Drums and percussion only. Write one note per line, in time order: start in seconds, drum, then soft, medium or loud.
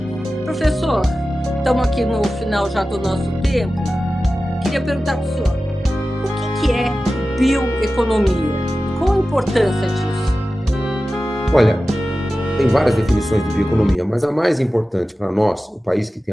0.25 closed hi-hat medium
0.64 kick medium
0.64 closed hi-hat soft
1.04 kick loud
1.04 closed hi-hat medium
1.44 closed hi-hat medium
1.84 kick medium
1.84 closed hi-hat soft
2.24 snare loud
2.24 clap medium
2.24 closed hi-hat medium
2.65 closed hi-hat medium
3.04 closed hi-hat medium
3.45 kick loud
3.45 closed hi-hat medium
3.85 closed hi-hat medium
4.25 kick medium
4.25 closed hi-hat soft
4.65 snare loud
4.65 clap medium
4.65 closed hi-hat medium
5.06 closed hi-hat medium
5.45 kick medium
5.45 closed hi-hat soft
5.85 kick loud
5.85 closed hi-hat medium
6.26 closed hi-hat medium
6.65 kick medium
6.65 closed hi-hat soft
7.05 snare loud
7.05 closed hi-hat medium
7.48 closed hi-hat soft
7.87 closed hi-hat soft
8.27 kick medium
8.27 closed hi-hat medium
8.68 closed hi-hat soft
9.07 kick medium
9.07 closed hi-hat soft
9.46 snare loud
9.46 closed hi-hat medium
9.88 closed hi-hat soft
10.27 kick medium
10.27 closed hi-hat soft
10.67 kick medium
10.67 closed hi-hat medium
11.08 closed hi-hat soft
11.48 kick medium
11.48 closed hi-hat soft
11.88 snare loud
11.88 closed hi-hat medium
12.30 closed hi-hat medium
12.69 closed hi-hat soft
13.09 kick loud
13.09 closed hi-hat medium
13.50 closed hi-hat medium
13.89 kick medium
13.89 closed hi-hat soft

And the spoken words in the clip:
Professor, estamos aqui no final já do nosso tempo. Queria perguntar para o senhor, o que, que é bioeconomia e qual a importância disso? Olha, tem várias definições de bioeconomia, mas a mais importante para nós, o país que tem